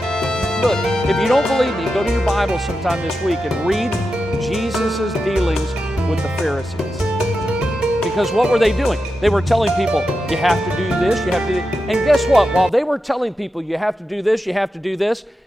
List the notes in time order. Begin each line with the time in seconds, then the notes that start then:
Already playing: F2
0.01 F4 A4 E5, high bongo, high conga, maracas
0.22 C4, high bongo, high conga, maracas
0.42 G2 F4, high bongo, high conga, maracas
0.63 A#4 F5, high bongo, high conga, low conga, claves, maracas
0.84 A#4 G5, high conga, low conga, maracas
1.04 D2 A#4 G5, high bongo, low bongo, high conga, claves, maracas
1.25 C4 A4 F5, high bongo, high conga, maracas
1.45 A3, high bongo, high conga, maracas
1.66 E4 C5, high bongo, high conga, maracas
1.73 F4 D5
1.80 F4 C5
1.86 D4, high bongo, high conga, claves, maracas
2.07 C2 A#4, high bongo, high conga, maracas
2.28 high bongo, high conga, maracas
2.48 G4, high conga, claves, maracas
2.69 F2 E4, high bongo, low bongo, maracas
2.89 C4, high bongo, high conga, maracas
3.10 high bongo, high conga, claves, maracas
3.30 F4, high bongo, high conga, maracas
3.51 C4, high bongo, high conga, maracas
3.71 G2 F4, high bongo, high conga, maracas
3.92 high bongo, high conga, low conga, claves, maracas
4.13 A#4, high conga, maracas
4.33 D2, high bongo, low bongo, high conga, claves, maracas
4.54 C4, high bongo, high conga, maracas
4.74 A3, high bongo, maracas
4.95 high bongo, high conga, maracas
5.15 D4, high bongo, high conga, claves, maracas
5.35 C2 A#4, high bongo, high conga, maracas
5.56 high bongo, high conga, maracas
5.76 G4, high conga, claves, maracas
5.97 F2 E4, high bongo, low bongo, high conga, maracas
6.18 C4, high bongo, high conga, maracas
6.38 high bongo, high conga, claves, maracas
6.59 high bongo, maracas
6.79 C5, high bongo, high conga, maracas
6.99 G2 A4, high bongo, high conga, maracas
7.20 A#4, high bongo, high conga, low conga, claves, maracas
7.34 A4
7.41 high conga, low conga, maracas
7.48 A#4
7.61 D2 C5, high bongo, low bongo, high conga, claves, maracas
7.82 A#4, high bongo, high conga, maracas
8.02 A4, high bongo, high conga, maracas
8.23 C5, high bongo, high conga, maracas
8.43 D5, high bongo, high conga, claves, maracas
8.64 C2 C5, high bongo, high conga, maracas
8.85 high bongo, high conga, maracas
9.05 high conga, claves, maracas
9.26 F2, high bongo, low bongo, high conga, maracas
9.47 high bongo, high conga, maracas
9.66 F5, high bongo, high conga, claves, maracas
9.87 D5, high bongo, high conga, maracas
10.08 C5, high bongo, high conga, maracas
10.28 G2 A#4, high bongo, high conga, maracas
10.49 A4, high bongo, high conga, low conga, claves, maracas
10.70 D4, high conga, low conga, maracas
10.90 D2 F4, high bongo, low bongo, high conga, claves, maracas
11.11 A4, high bongo, high conga, maracas
11.32 G4, high bongo, high conga, maracas
11.53 high bongo, high conga, maracas
11.73 high bongo, high conga, claves, maracas
11.93 C2 A4, high bongo, high conga, maracas
12.14 A#4, high bongo, high conga, maracas
12.34 A4, high conga, claves, maracas
12.55 F2 C5, high bongo, low bongo, high conga, maracas